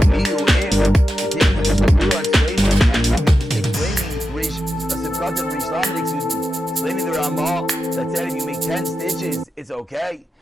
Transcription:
Already playing: G3 D4 A#4
0.02 G1, kick, closed hi-hat
0.25 finger snap, closed hi-hat, open hi-hat
0.38 snare, closed hi-hat
0.48 kick, snare, closed hi-hat
0.62 closed hi-hat
0.72 G1, closed hi-hat, open hi-hat
0.85 closed hi-hat
0.95 kick, closed hi-hat
1.08 snare, closed hi-hat
1.18 snare, closed hi-hat, open hi-hat
1.31 closed hi-hat
1.41 G1, kick, snare, closed hi-hat
1.65 closed hi-hat, open hi-hat
1.78 G1, closed hi-hat
1.88 G1, kick, closed hi-hat
2.01 snare, closed hi-hat
2.11 finger snap, closed hi-hat, open hi-hat
2.24 closed hi-hat
2.33 kick, snare, closed hi-hat
2.48 open hi-hat
2.58 G1, snare, closed hi-hat, open hi-hat
2.64 snare, closed hi-hat
2.71 snare, closed hi-hat
2.75 snare, closed hi-hat
2.81 A#1, kick, snare, closed hi-hat
2.94 snare, closed hi-hat
3.04 snare, closed hi-hat, open hi-hat
3.17 closed hi-hat, mid tom
3.27 kick, snare, closed hi-hat, mid tom
3.40 snare, closed hi-hat
3.50 closed hi-hat, mid tom, open hi-hat
3.64 snare, closed hi-hat, mid tom
3.74 E3 C4 A4, crash, impact, shaker
3.97 finger snap, shaker
4.10 shaker
4.21 shaker
4.43 shaker
4.57 shaker
4.67 shaker
4.80 shaker
4.90 shaker
5.04 shaker
5.14 shaker
5.26 shaker
5.37 shaker
5.50 shaker
5.60 shaker
5.83 finger snap, shaker
5.96 shaker
6.07 shaker
6.20 shaker
6.30 shaker
6.42 shaker
6.53 shaker
6.67 shaker
6.76 shaker
6.90 shaker
6.99 shaker
7.13 shaker
7.23 shaker
7.37 shaker
7.46 shaker
7.69 finger snap, shaker
7.83 shaker
7.92 shaker
8.16 shaker
8.29 shaker
8.39 shaker
8.53 shaker
8.62 shaker
8.76 shaker
8.85 shaker
8.99 shaker
9.09 shaker
9.22 shaker
9.32 shaker

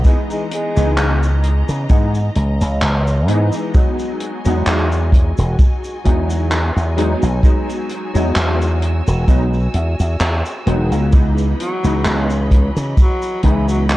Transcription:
Already playing: E3 D#5
0.04 E3 G#3 B3 D#4 A#5, kick, closed hi-hat, cabasa
0.30 G#3, closed hi-hat, cabasa
0.51 G#3, closed hi-hat
0.75 C#2 E3 G#3 B3 D#4, closed hi-hat, cabasa
0.97 C#2, clap, closed hi-hat, cabasa
1.23 closed hi-hat, cabasa
1.43 closed hi-hat
1.69 C#3, closed hi-hat, cabasa
1.89 G#2 E3 G#3 B3 D#4, kick, closed hi-hat, cabasa
2.15 closed hi-hat, cabasa
2.35 C#2, closed hi-hat
2.61 C#2, closed hi-hat, cabasa
2.81 C#2, clap, closed hi-hat, cabasa
3.07 closed hi-hat, cabasa
3.27 G#2 E3 G#3 B3 D#4, closed hi-hat
3.52 closed hi-hat, cabasa
3.74 F#3 G#3 B3 D#4 F#4 G#5, kick, closed hi-hat, cabasa
3.99 closed hi-hat, cabasa
4.20 closed hi-hat
4.45 E2 F#3 G#3 B3 D#4, closed hi-hat, cabasa
4.66 E2, clap, closed hi-hat, cabasa
4.92 closed hi-hat, cabasa
5.12 kick, closed hi-hat
5.37 E1, closed hi-hat, cabasa
5.59 kick, closed hi-hat, cabasa
5.84 closed hi-hat, cabasa
6.04 E2 F#3 G#3 B3 D#4, kick, closed hi-hat
6.30 closed hi-hat, cabasa
6.51 clap, closed hi-hat, cabasa
6.76 E2, closed hi-hat, cabasa
6.97 F#3 G#3 B3 D#4, closed hi-hat
7.22 B1, closed hi-hat, cabasa
7.43 F#3 G#3 B3 D#4 E6, kick, closed hi-hat, cabasa
7.69 closed hi-hat, cabasa
7.89 closed hi-hat
8.14 E2 F#3 G#3 B3 D#4, closed hi-hat, cabasa
8.36 E2, clap, closed hi-hat, cabasa
8.61 closed hi-hat, cabasa
8.82 closed hi-hat
9.07 E1, closed hi-hat, cabasa
9.27 B1 F#3 G#3 B3 D#4, kick, closed hi-hat, cabasa
9.54 closed hi-hat, cabasa
9.74 E2, closed hi-hat
10.00 E2, closed hi-hat, cabasa
10.20 E2, clap, closed hi-hat, cabasa
10.46 closed hi-hat, cabasa
10.66 E1 F#3 G#3 B3 D#4, closed hi-hat
10.92 C#2, closed hi-hat, cabasa
11.12 E3 G#3 B3 D#4 D#5 B5, kick, closed hi-hat, cabasa
11.38 closed hi-hat, cabasa
11.59 F#3, closed hi-hat
11.83 C#2 E3 G#3 B3 D#4, closed hi-hat, cabasa
12.05 C#2, clap, closed hi-hat, cabasa
12.30 closed hi-hat, cabasa
12.51 kick, closed hi-hat
12.76 C#3, closed hi-hat, cabasa
12.97 F#3, kick, closed hi-hat, cabasa
13.22 closed hi-hat, cabasa
13.43 C#2 E3 G#3 B3 D#4, kick, closed hi-hat
13.69 F#3, closed hi-hat, cabasa
13.90 F#3, clap, closed hi-hat, cabasa

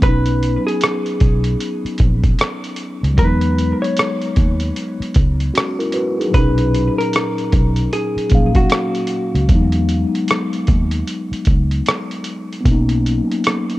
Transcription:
Already playing: B3
0.00 B1 F#3 B4, kick, closed hi-hat
0.06 C#4 D#4
0.26 closed hi-hat
0.43 closed hi-hat
0.67 G#4, closed hi-hat
0.81 cross-stick, closed hi-hat
1.06 closed hi-hat
1.20 B1, kick, closed hi-hat
1.44 closed hi-hat
1.60 closed hi-hat
1.85 muted fingered electric bass stroke, closed hi-hat
1.98 A#1, kick, closed hi-hat
2.23 kick, closed hi-hat
2.39 cross-stick, closed hi-hat
2.64 closed hi-hat
2.76 closed hi-hat
3.03 C#2, closed hi-hat
3.14 E2 F#3 G#3, kick, closed hi-hat
3.19 B3 B4
3.25 D#4
3.41 closed hi-hat
3.58 closed hi-hat
3.82 C#5, closed hi-hat
3.97 cross-stick, closed hi-hat
4.22 closed hi-hat
4.36 D#2, kick, closed hi-hat
4.60 closed hi-hat
4.76 closed hi-hat
5.00 muted fingered electric bass stroke, closed hi-hat
5.14 C#2, kick, closed hi-hat
5.40 closed hi-hat
5.54 C#4 F#4, cross-stick, closed hi-hat
5.79 E4 A#4, closed hi-hat
5.92 F#4 B4, closed hi-hat
6.19 D#4 G#4, closed hi-hat
6.28 A#2 F#3
6.34 B1 C#4 B4, kick, closed hi-hat
6.38 D#4
6.58 closed hi-hat
6.74 closed hi-hat
6.98 A#4, closed hi-hat
7.13 cross-stick, closed hi-hat
7.38 closed hi-hat
7.52 B1, kick, closed hi-hat
7.76 closed hi-hat
7.93 G#4, closed hi-hat
8.16 muted fingered electric bass stroke, closed hi-hat
8.29 A#1 F#3 A#3 C#4, kick, closed hi-hat
8.35 F5
8.55 F#4, kick, closed hi-hat
8.70 cross-stick, closed hi-hat
8.95 closed hi-hat
9.07 closed hi-hat
9.35 C#2, closed hi-hat
9.47 E2 F#3 G#3, kick, closed hi-hat
9.52 B3 D#4
9.72 closed hi-hat
9.89 closed hi-hat
10.15 closed hi-hat
10.28 cross-stick, closed hi-hat
10.53 closed hi-hat
10.67 D#2, kick, closed hi-hat
10.91 closed hi-hat
11.08 closed hi-hat
11.32 muted fingered electric bass stroke, closed hi-hat
11.45 C#2, kick, closed hi-hat
11.71 closed hi-hat
11.86 cross-stick, closed hi-hat
12.11 closed hi-hat
12.24 closed hi-hat
12.53 closed hi-hat
12.61 F#3 B3
12.65 B1 A#3 C#4, kick, closed hi-hat
12.72 D#4
12.89 closed hi-hat
13.06 closed hi-hat
13.31 closed hi-hat
13.44 cross-stick, closed hi-hat
13.70 closed hi-hat

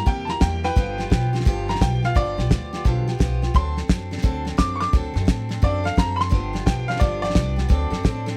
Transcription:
0.06 E2 C3 G3 A#3 E4 G4 G5, kick, snare
0.25 G4 A5, snare
0.29 A#3 E4 A#5
0.40 E2 G3 A#3 E4 G4 G5, kick, snare, hi-hat pedal
0.64 A#3 E4 G4 B4 G5, snare
0.76 G1 G2 D3 F3 B3 F4 G4, kick, snare
0.98 F3 B3 F4 G4, snare
1.10 B1 F3 B3 F4 G4, kick, snare, hi-hat pedal
1.33 F3 B3 F4 G4, snare
1.40 snare
1.45 G1 G2 D3 F3 B3 F4 G4, kick, snare
1.68 F3 B3 F4 G4 A#5, snare
1.75 snare
1.80 B1 F3 B3 G5, kick, snare, hi-hat pedal
2.03 F3 B3 F4 G4 F5, snare
2.15 G1 G2 D3 F3 B3 F4 G4 D5, kick, snare
2.37 B1 F3 B3 F4 G4, snare
2.49 D2 F3 B3 F4 G4, kick, snare, hi-hat pedal
2.73 F3 B3 F4 G4, snare
2.85 B1 G2 D3 F3 B3 F4 G4, kick, snare
3.08 F3 B3 F4 G4, snare
3.19 B1 F3 B3 F4 G4, kick, snare, hi-hat pedal
3.42 F3 B3 F4 G4, snare
3.54 D2 D3 F#3 C4 D4 A4 C6, kick, snare
3.77 C4 D4 A4, snare
3.88 F#2 F#3 C4 D4 A4, kick, snare, hi-hat pedal
4.11 C4 D4 A4, snare
4.18 snare
4.22 D2 D3 F#3 C4 D4 A4, kick, snare
4.45 C4 D4 A4, snare
4.57 F#2 F#3 C4 D4 A4 D6, kick, snare, hi-hat pedal
4.76 C#6
4.80 C4 D4 A4 D6, snare
4.93 D2 D3 F#3 C4 D4 A4, kick, snare
5.14 F#2 C4 D4 A4, snare
5.25 A2 F#3 C4 D4 A4, kick, snare, hi-hat pedal
5.49 C4 D4 A4, snare
5.62 F#2 D3 F#3 C4 D4 A4 D5, kick, snare
5.84 C4 D4 A4 F5, snare
5.96 F#2 F#3 C4 D4 A4 A#5, kick, snare, hi-hat pedal
6.16 D4 A4 B5
6.20 C4 C6, snare
6.30 G1 G2 D3 F3 B3 D4 G4, kick, snare
6.53 F3 B3 D4 G4, snare
6.66 B1 F3 B3 D4 G4 G5, kick, snare, hi-hat pedal
6.88 F3 B3 D4 G4 F5, snare
6.96 G2 D5, snare
7.00 G1 D3 F3 B3 D4 G4, kick, snare
7.22 F3 B3 D4 G4 D5, snare
7.30 F3, snare
7.35 C2 B3 D4 G4, kick, snare, hi-hat pedal
7.56 F3 B3 D4 G4, snare
7.69 D2 D3 F#3 C4 D4 A4, kick, snare
7.90 F#2 C4 D4 A4, snare
8.03 A2 F#3 C4 D4 A4, kick, snare, hi-hat pedal
8.26 C4 D4 A4, snare

